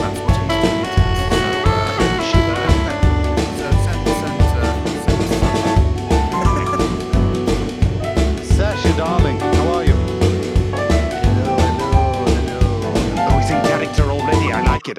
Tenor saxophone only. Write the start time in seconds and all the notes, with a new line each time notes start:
0.50 E4
0.84 F#4
1.30 F#4
1.64 A4
1.99 F#4
2.19 E4
2.33 E4
2.54 F#4
2.68 E4
2.88 D4